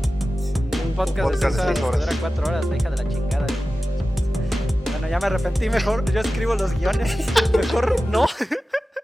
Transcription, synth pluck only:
X:1
M:4/4
L:1/16
Q:1/4=174
K:Cdor
V:1 name="Synth pluck"
z12 z3 G | G z2 F2 z8 z F2- | F2 z12 z2 | z16 |
z12 z3 G | G z6 F2 z4 z F F |]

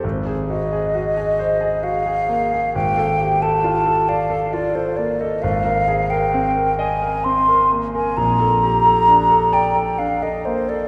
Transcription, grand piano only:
X:1
M:3/4
L:1/16
Q:1/4=66
K:Ablyd
V:1 name="Grand piano"
A,,, A _G A G A c A G A B, A | A,,, =A G A F A d A F A B, A | A,,, B A B C B e B C B B, B | B,,, =A G A D A d A D A B, A |]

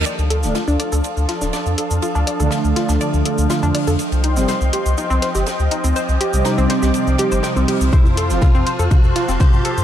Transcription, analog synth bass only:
X:1
M:4/4
L:1/16
Q:1/4=122
K:Dphr
V:1 name="Analog synth bass" clef=bass
z D,,2 D,,, z D,, z D,, z D,, z D,,, z F,, z F,, | z D,, z D,, z D,, z D,, z D,, z D,, z F,, z F,, | z C,,2 G,,, z C,, z C,, z C,, z G,,, z D,, z D,, | z C,, z C,, z C,, z C,, z C,, z G,,, z C,, z C,, |
z F,,2 F,,, z F,, z F,, z F,, z F,,, z G,, z G,, |]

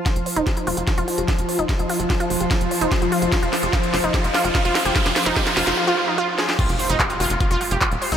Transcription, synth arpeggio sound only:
X:1
M:4/4
L:1/16
Q:1/4=147
K:Cphr
V:1 name="Synth arpeggio sound"
F z c E G F F F F F F G F z c E | G F F F F F F G F z c E G F F F | F F F G F z c E G F F F F F F G | F z c E G F F F F F F E F z A G |
F z c E G F F F F F F G F z c E |]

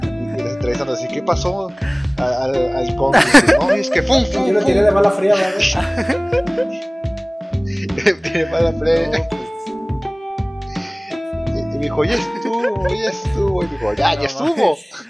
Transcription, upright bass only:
X:1
M:4/4
L:1/16
Q:"Swing 16ths" 1/4=84
K:Aphr
V:1 name="Upright bass" clef=bass
A,,,3 z4 ^C,, z2 C,,2 A,,,2 A,,,2 | D,,3 z3 C,,2 z2 D,,2 z3 C,, | F,,3 z4 G,, z2 G,,2 E,,2 D,,2 | G,,,3 z4 F,,, z2 G,,,2 z3 E,,, |
A,,,3 z4 ^C,, z2 C,,2 A,,,2 A,,,2 |]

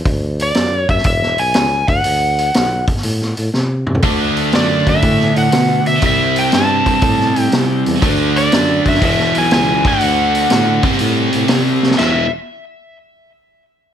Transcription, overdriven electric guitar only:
X:1
M:4/4
L:1/8
Q:"Swing" 1/4=121
K:Dlyd
V:1 name="Overdriven electric guitar" clef=bass
z8 | z8 | [D,A,D]8 | [=C,=G,=C]8 |
[D,A,D]4 [E,,B,,E,]3 [D,A,D]- | [D,A,D]3 [=C,=G,=C]4- [C,G,C] | [E,,B,,E,] z6 z |]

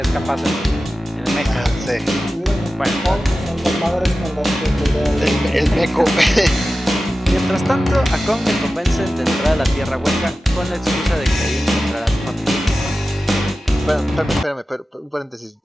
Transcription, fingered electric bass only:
X:1
M:4/4
L:1/16
Q:1/4=150
K:A
V:1 name="Fingered electric bass" clef=bass
E,,6 D,,2 A,,,6 ^A,,,2 | A,,,8 A,,,6 F,,,2 | E,,,6 E,,,2 B,,,6 C,,2 | D,,8 B,,,6 B,,,2 |
B,,,6 B,,,2 F,,8 | A,,,8 E,,6 E,,2 | E,,,8 B,,,6 E,,, z | D,,8 A,,,6 =G,,,2 |
=G,,,8 D,,6 G,,, z |]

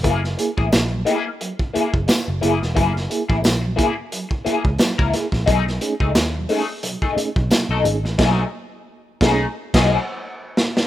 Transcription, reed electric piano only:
X:1
M:4/4
L:1/16
Q:"Swing 16ths" 1/4=88
K:F#mix
V:1 name="Reed electric piano"
F, z [A,EG] [EG] [EG] F, [A,EG] z F, z [A,EG] [EG] z2 [A,EG] z | F, z [A,EG] [EG] [EG] F, [A,EG] z F, z [A,EG] [EG] F, z [A,EG] [EG] | [B,,F,] z [=A,CDG] [DG] [DG] [B,,F,] [A,CDG] z [B,,F,] z [A,CDG] z [B,,F,] z [A,CDG] [DG] | [B,,F,]2 z4 [=A,CDG]2 z [B,,F,]2 z4 z |]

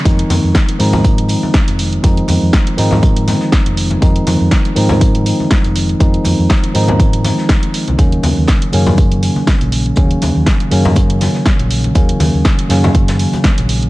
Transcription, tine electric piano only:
X:1
M:4/4
L:1/8
Q:"Swing 16ths" 1/4=121
K:Fphr
V:1 name="Tine electric piano" clef=bass
[E,F,A,CE]3 [E,F,A,CE]4- [E,F,A,CE] | [E,F,A,CE]3 [E,F,A,CE]4- [E,F,A,CE] | [E,F,A,CE]3 [E,F,A,CE]4- [E,F,A,CE] | [E,F,A,CE]3 [E,F,A,CE]4- [E,F,A,CE] |
[D,E,G,B,D]3 [D,E,G,B,D]4- [D,E,G,B,D] | [D,E,G,B,D]3 [D,E,G,B,D]4- [D,E,G,B,D] | [D,E,G,B,D]3 [D,E,G,B,D]4- [D,E,G,B,D] |]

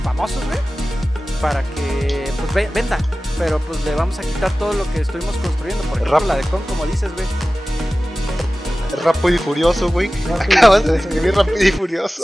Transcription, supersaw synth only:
X:1
M:4/4
L:1/16
Q:1/4=122
K:Abdor
V:1 name="Supersaw synth"
[E,B,EG]3 [E,B,EA]3 [E,B,EG] z4 z [E,B,EF]2 [B,EG] [B,EB] | [E,CEG]3 [E,CEA]3 [E,CEG] z4 z [E,CEG] z2 [E,CEG] | [E,CEG]3 [E,CEA]3 [E,CEG] z4 z [E,CEG] z2 [E,CEG] | [E,A,CEGc]3 [E,A,CEGd]3 [E,A,CEGc] z4 z [E,A,CEGB] z2 [E,A,CEGB] |
[A,CEGc]3 [E,A,CEGd]3 [E,A,CEGc] z4 z [E,A,CEGB] z2 [A,CEGB] | [E,B,EG]3 [E,B,EA]3 [E,B,EG] z4 z [E,B,EF] z2 [E,B,EF] |]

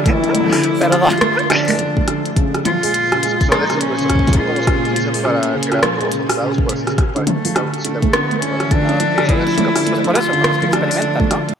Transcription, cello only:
X:1
M:4/4
L:1/8
Q:"Swing 16ths" 1/4=104
K:Bblyd
V:1 name="Cello"
E3 F2 D2 z | z F3 _E _D2 F- | F2 z6 | z A,2 A, =B, ^C D2 |
E3 F2 D2 z |]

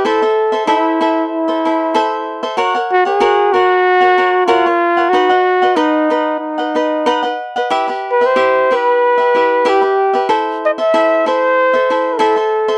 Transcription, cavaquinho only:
X:1
M:4/4
L:1/16
Q:1/4=94
K:Ador
V:1 name="Cavaquinho"
[EAce] [Ace]2 [Ace] [EAce]2 [EAce]3 [Ace] [EAce]2 [EAce]3 [Ace] | [F^A^cf] [Acf]2 [Acf] [FAcf]2 [FAcf]3 [Acf] [FAcf]2 [FAcf] [Ac]2 [Acf] | [^DB^df] [Bdf]2 [Bdf] [DBdf]2 [DBdf]3 [Bdf] [DBdf]2 [DBdf] [Bdf]2 [Bdf] | [EGBe] [GBe]2 [GBe] [EGe]2 [EGBe]3 [GBe] [EGBe]2 [EGBe] [GBe]2 [GBe] |
[EAce]3 [Ace] [EAce]2 [EAce]3 [Ace] [EAce]2 [EAce] [Ace]2 [Ace] |]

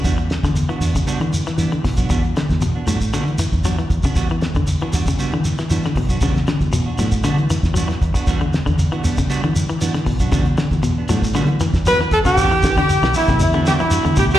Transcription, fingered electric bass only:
X:1
M:4/4
L:1/16
Q:1/4=117
K:Edor
V:1 name="Fingered electric bass" clef=bass
E,,3 E,,2 z E,,2 z E,2 z E,3 B,,, | E,,2 z E,,3 A,,3 E,2 E,,3 E,, z | E,,3 E,,2 z E,,2 z E,2 z E,3 B,,, | E,,2 z E,,3 A,,3 E,2 E,,3 E,, z |
E,,3 E,,2 z E,,2 z E,2 z E,3 B,,, | E,,2 z E,,3 A,,3 E,2 E,,3 E,, z | E,,2 E, E,, z B,,, z B,,, E,,4- E,, E,, D,,2 |]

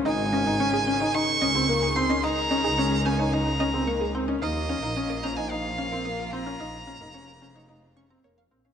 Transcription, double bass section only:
X:1
M:4/4
L:1/16
Q:1/4=110
K:Bbm
V:1 name="Double bass section" clef=bass
A,,,6 z4 D,,6 | z3 D,,12- D,, | E,,3 B,,,12- B,,, | B,,,3 F,,,8- F,,, F,,, z B,,, z |]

